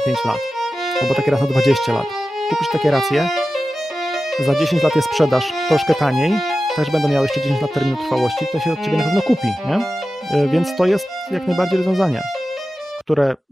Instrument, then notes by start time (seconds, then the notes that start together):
violin
Already playing: C#5
0.15 A#4
0.34 C5
0.54 A#4
0.75 F4
0.95 C5
1.14 G#4
1.34 C#5
1.51 C5
1.71 A#4
1.89 G#4
2.09 G4
2.31 G#4
2.50 A#4
2.71 G#4
2.92 G4
3.13 F4
3.37 D5
3.55 C5
3.76 D#5
3.92 F4
4.14 D#5
4.32 C5
4.52 D5
4.72 C5
4.91 A#4
5.11 G#4
5.30 G4
5.50 F4
5.72 G5
5.92 B4
6.12 G#5
6.31 F4
6.50 G#5
6.70 B4
6.90 G5
7.09 D#5
7.30 C5
7.51 G#4
7.73 F4
7.95 D#4
8.17 G5
8.37 C5
8.57 G#5
8.78 G#3
8.99 F5
9.19 C5
9.39 G5
9.60 G3
9.80 F5
10.02 B4
10.23 G5
10.45 C4
10.68 D#5
10.88 C5
11.09 F5
11.29 C4
11.51 F5
11.71 C5
11.93 D#5
12.15 F5
12.35 C5
12.57 D#5
12.79 D5